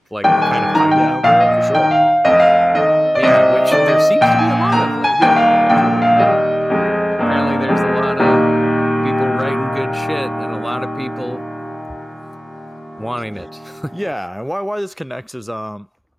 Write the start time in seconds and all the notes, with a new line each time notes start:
0.24 D#1 D#2 G5
0.42 G#5
0.74 D#3 D#4 A#4 A#5
0.91 G5
1.23 A#1 A#2 F5
1.40 D#5
1.74 D#3 D#4 A#4 G5
1.91 F5
2.25 F1 F2 D#5
2.40 F5
2.74 D#3 C4 A4 D#5
3.15 D5
3.23 C2 C3 D#5
3.71 D#3 C4 A4 D5
3.88 D#5
4.21 A#1 A#2 G5
4.39 G#5
4.72 D3 A#3 A#4 A#5
5.04 G#5
5.21 D#1 D#2 D#3 A#3 A#4 G5
5.36 F5
5.69 A#1 A#2 D3 A#3 A#4 G5
6.02 F5
6.19 D#2 G3 D#5
6.70 F2 G#3
7.19 G2 A#3
7.68 F2 G#3
8.19 D#2 A#2 G3 A#3 D#4 G4